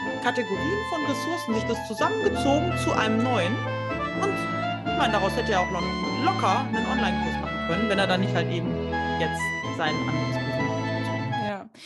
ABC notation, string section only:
X:1
M:4/4
L:1/8
Q:1/4=126
K:Am
V:1 name="String section"
[CEA] z [CEA] z [CEA] z [CEA] z | [B,CA] [CA]3 [CA]4 | [F,DE] [F,DE]3 [F,DE]4 | [A,D^F] [A,DF]3 [A,DF]4 |
[B,E^G] [B,EG]3 [B,EG]4 | [CEA] [CEA]3 [CEA]4 |]